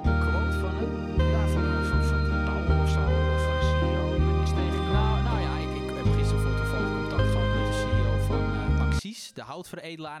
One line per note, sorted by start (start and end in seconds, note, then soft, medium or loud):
0.04 1.14 D#2 medium
0.04 1.14 A#2 medium
0.04 2.71 D#3 medium
0.04 0.77 G3 medium
0.04 1.18 A#3 medium
0.04 0.77 A#3 medium
0.04 1.18 D#4 medium
0.04 0.77 D#4 medium
0.04 2.66 G4 medium
0.04 1.17 G4 medium
0.04 0.78 G4 medium
0.04 0.77 A#4 loud
0.04 8.99 D#5 medium
0.04 2.66 A#5 medium
0.04 8.99 D#6 medium
0.80 1.51 G3 medium
0.80 1.52 A#3 medium
0.80 1.52 D#4 medium
0.80 1.52 A#4 medium
1.17 1.89 D#2 loud
1.17 1.55 A#3 soft
1.17 1.56 D#4 soft
1.17 1.55 G4 medium
1.17 1.58 C5 loud
1.55 2.27 G3 medium
1.55 2.27 A#3 medium
1.55 2.30 A#3 medium
1.55 2.27 D#4 medium
1.55 2.31 D#4 medium
1.55 2.27 F4 medium
1.55 2.32 G4 medium
1.55 2.31 A#4 loud
1.93 2.64 D2 medium
2.30 2.66 G3 medium
2.30 2.68 A#3 medium
2.30 2.67 D#4 medium
2.30 2.68 G4 medium
2.30 2.66 G4 medium
2.30 2.66 A#4 medium
2.67 3.03 D#2 loud
2.67 3.77 D#3 medium
2.67 3.74 G3 medium
2.67 3.75 C4 medium
2.67 4.55 C4 medium
2.67 3.75 D#4 medium
2.67 4.56 D#4 medium
2.67 4.55 G4 medium
2.67 3.75 G4 medium
2.67 6.03 G4 medium
2.67 3.09 A#4 medium
2.67 8.99 C6 medium
2.72 4.54 D#3 medium
3.06 3.58 D#2 loud
3.06 4.19 C5 loud
3.62 4.14 D#2 medium
3.80 4.52 G3 medium
3.80 4.52 C4 medium
3.80 4.52 D#4 medium
3.80 4.52 F4 medium
4.18 4.89 D#2 loud
4.18 4.54 G4 medium
4.54 5.29 D#3 medium
4.54 5.26 G3 medium
4.54 5.27 C4 medium
4.54 5.30 C4 medium
4.54 5.27 D#4 medium
4.54 5.31 D#4 medium
4.54 5.27 F4 medium
4.54 5.64 G4 medium
4.54 5.31 G4 medium
4.93 6.02 C2 medium
5.30 6.05 D#3 medium
5.30 6.02 G3 medium
5.30 6.05 C4 medium
5.30 6.02 C4 medium
5.30 6.02 D#4 medium
5.30 6.06 D#4 medium
5.30 6.02 G4 medium
5.30 6.06 G4 medium
6.05 7.14 G#1 loud
6.05 7.18 G#2 medium
6.05 7.14 G#2 medium
6.05 8.99 D#3 medium
6.05 7.14 D#3 medium
6.05 8.99 G#3 medium
6.05 6.77 G#3 medium
6.05 7.18 G#3 medium
6.05 7.18 C4 medium
6.05 6.77 C4 medium
6.05 6.77 D#4 medium
6.05 7.18 D#4 medium
6.05 6.77 G#4 medium
6.05 7.16 G#4 medium
6.05 7.14 A#4 medium
6.79 7.51 G#3 medium
6.79 7.52 C4 medium
6.79 7.52 D#4 medium
6.79 7.52 G4 medium
7.17 7.89 G#1 medium
7.17 7.53 G#3 soft
7.17 7.54 C4 soft
7.17 7.55 D#4 medium
7.17 7.55 G#4 soft
7.17 8.27 C5 loud
7.54 8.29 G#3 medium
7.54 8.27 G#3 medium
7.54 8.30 C4 medium
7.54 8.27 C4 medium
7.54 8.32 D#4 medium
7.54 8.27 D#4 medium
7.54 8.28 G#4 medium
7.54 8.31 G#4 medium
7.92 8.64 G1 loud
8.30 8.99 G#3 medium
8.30 8.99 C4 medium
8.30 8.99 D#4 medium
8.30 8.99 G#4 medium
8.30 8.66 A#4 medium
8.30 8.99 A#4 medium
8.68 8.99 D2 loud
8.68 8.99 A#4 medium